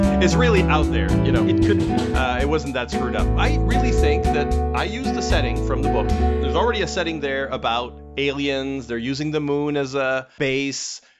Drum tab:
CC |------------------------|------------------------|---------------------x--|------------------------|
HH |x--x--x--x--x--x--------|x--x--x--x--x--x--x--x--|x--x--x--x--x--x--x-----|------------------------|
SD |------r-----r-----o-o-o-|r--------r--------r-----|------r-----r-----------|------------------------|
BD |o--------o--o-----------|o--------o--o--------o--|o--------o--o--------o--|------------------------|

CC |------------------------|
HH |------------------------|
SD |------------------------|
BD |------------------------|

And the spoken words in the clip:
it's really out there, you know. it couldn't be. uh, it wasn't that screwed up. I really think that I used the setting from the book. There's already a setting there about aliens. They're using the moon as a base.